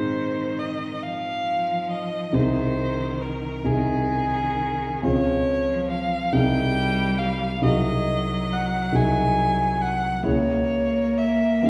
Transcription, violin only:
0, 0, Header, 1, 2, 480
1, 0, Start_track
1, 0, Key_signature, -4, "major"
1, 0, Tempo, 877193
1, 1286, Time_signature, 6, 3, 24, 8
1, 1765, Tempo, 911854
1, 2725, Tempo, 868307
1, 5605, Tempo, 927357
1, 6346, End_track
2, 0, Start_track
2, 0, Title_t, "Violin"
2, 0, Program_c, 0, 40
2, 0, Note_on_c, 0, 72, 64
2, 322, Note_on_c, 0, 75, 54
2, 330, Note_off_c, 0, 72, 0
2, 562, Note_on_c, 0, 77, 67
2, 570, Note_off_c, 0, 75, 0
2, 1041, Note_off_c, 0, 77, 0
2, 1044, Note_on_c, 0, 75, 62
2, 1282, Note_on_c, 0, 72, 67
2, 1290, Note_off_c, 0, 75, 0
2, 1757, Note_on_c, 0, 70, 56
2, 1765, Note_off_c, 0, 72, 0
2, 1989, Note_on_c, 0, 68, 70
2, 1997, Note_off_c, 0, 70, 0
2, 2719, Note_off_c, 0, 68, 0
2, 2722, Note_on_c, 0, 73, 79
2, 3193, Note_off_c, 0, 73, 0
2, 3202, Note_on_c, 0, 77, 70
2, 3434, Note_on_c, 0, 79, 82
2, 3442, Note_off_c, 0, 77, 0
2, 3905, Note_on_c, 0, 77, 69
2, 3914, Note_off_c, 0, 79, 0
2, 4153, Note_off_c, 0, 77, 0
2, 4158, Note_on_c, 0, 75, 80
2, 4650, Note_on_c, 0, 78, 67
2, 4658, Note_off_c, 0, 75, 0
2, 4885, Note_on_c, 0, 80, 76
2, 4893, Note_off_c, 0, 78, 0
2, 5358, Note_on_c, 0, 78, 73
2, 5367, Note_off_c, 0, 80, 0
2, 5601, Note_off_c, 0, 78, 0
2, 5604, Note_on_c, 0, 73, 78
2, 6081, Note_on_c, 0, 76, 66
2, 6089, Note_off_c, 0, 73, 0
2, 6327, Note_on_c, 0, 77, 73
2, 6335, Note_off_c, 0, 76, 0
2, 6346, Note_off_c, 0, 77, 0
2, 6346, End_track
0, 0, End_of_file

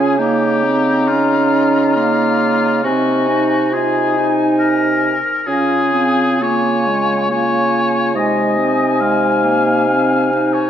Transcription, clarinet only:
0, 0, Header, 1, 2, 480
1, 0, Start_track
1, 0, Tempo, 881057
1, 101, Time_signature, 3, 2, 24, 8
1, 2980, Tempo, 940439
1, 3460, Tempo, 887574
1, 3940, Tempo, 864553
1, 5827, End_track
2, 0, Start_track
2, 0, Title_t, "Clarinet"
2, 0, Program_c, 0, 71
2, 0, Note_on_c, 0, 61, 81
2, 96, Note_off_c, 0, 61, 0
2, 103, Note_on_c, 0, 58, 73
2, 344, Note_on_c, 0, 60, 79
2, 352, Note_off_c, 0, 58, 0
2, 591, Note_on_c, 0, 61, 87
2, 599, Note_off_c, 0, 60, 0
2, 1069, Note_on_c, 0, 58, 75
2, 1077, Note_off_c, 0, 61, 0
2, 1542, Note_off_c, 0, 58, 0
2, 1545, Note_on_c, 0, 60, 77
2, 1789, Note_on_c, 0, 63, 76
2, 1797, Note_off_c, 0, 60, 0
2, 2030, Note_on_c, 0, 65, 76
2, 2038, Note_off_c, 0, 63, 0
2, 2268, Note_on_c, 0, 63, 85
2, 2276, Note_off_c, 0, 65, 0
2, 2831, Note_off_c, 0, 63, 0
2, 2980, Note_on_c, 0, 61, 72
2, 3203, Note_off_c, 0, 61, 0
2, 3218, Note_on_c, 0, 60, 78
2, 3460, Note_on_c, 0, 58, 77
2, 3469, Note_off_c, 0, 60, 0
2, 3708, Note_on_c, 0, 56, 75
2, 3716, Note_off_c, 0, 58, 0
2, 3939, Note_on_c, 0, 58, 71
2, 3947, Note_off_c, 0, 56, 0
2, 4408, Note_off_c, 0, 58, 0
2, 4412, Note_on_c, 0, 56, 69
2, 4649, Note_on_c, 0, 60, 68
2, 4658, Note_off_c, 0, 56, 0
2, 4892, Note_on_c, 0, 56, 70
2, 4901, Note_off_c, 0, 60, 0
2, 5132, Note_on_c, 0, 58, 63
2, 5140, Note_off_c, 0, 56, 0
2, 5372, Note_on_c, 0, 60, 65
2, 5380, Note_off_c, 0, 58, 0
2, 5619, Note_on_c, 0, 63, 70
2, 5628, Note_off_c, 0, 60, 0
2, 5827, Note_off_c, 0, 63, 0
2, 5827, End_track
0, 0, End_of_file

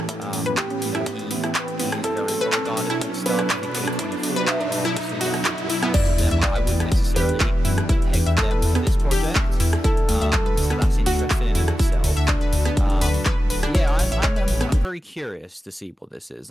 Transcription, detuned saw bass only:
0, 0, Header, 1, 2, 480
1, 0, Start_track
1, 0, Tempo, 487805
1, 87, Time_signature, 4, 2, 24, 8
1, 14612, End_track
2, 0, Start_track
2, 0, Title_t, "Detuned saw bass"
2, 0, Program_c, 0, 39
2, 6087, Note_on_c, 0, 40, 99
2, 6164, Note_off_c, 0, 40, 0
2, 6213, Note_on_c, 0, 40, 92
2, 6354, Note_off_c, 0, 40, 0
2, 6567, Note_on_c, 0, 40, 104
2, 6718, Note_off_c, 0, 40, 0
2, 7046, Note_on_c, 0, 40, 91
2, 7198, Note_off_c, 0, 40, 0
2, 7526, Note_on_c, 0, 42, 87
2, 7677, Note_off_c, 0, 42, 0
2, 8006, Note_on_c, 0, 40, 85
2, 8083, Note_off_c, 0, 40, 0
2, 8133, Note_on_c, 0, 40, 85
2, 8274, Note_off_c, 0, 40, 0
2, 8486, Note_on_c, 0, 40, 94
2, 8637, Note_off_c, 0, 40, 0
2, 8966, Note_on_c, 0, 28, 91
2, 9117, Note_off_c, 0, 28, 0
2, 9446, Note_on_c, 0, 40, 96
2, 9597, Note_off_c, 0, 40, 0
2, 9926, Note_on_c, 0, 38, 102
2, 10003, Note_off_c, 0, 38, 0
2, 10052, Note_on_c, 0, 38, 96
2, 10194, Note_off_c, 0, 38, 0
2, 10405, Note_on_c, 0, 38, 101
2, 10557, Note_off_c, 0, 38, 0
2, 10886, Note_on_c, 0, 38, 86
2, 11037, Note_off_c, 0, 38, 0
2, 11365, Note_on_c, 0, 40, 89
2, 11517, Note_off_c, 0, 40, 0
2, 11846, Note_on_c, 0, 38, 83
2, 11923, Note_off_c, 0, 38, 0
2, 11973, Note_on_c, 0, 38, 82
2, 12114, Note_off_c, 0, 38, 0
2, 12326, Note_on_c, 0, 38, 93
2, 12478, Note_off_c, 0, 38, 0
2, 12807, Note_on_c, 0, 38, 93
2, 12958, Note_off_c, 0, 38, 0
2, 13286, Note_on_c, 0, 26, 96
2, 13438, Note_off_c, 0, 26, 0
2, 13766, Note_on_c, 0, 33, 101
2, 13843, Note_off_c, 0, 33, 0
2, 13892, Note_on_c, 0, 33, 93
2, 14034, Note_off_c, 0, 33, 0
2, 14246, Note_on_c, 0, 33, 105
2, 14397, Note_off_c, 0, 33, 0
2, 14612, End_track
0, 0, End_of_file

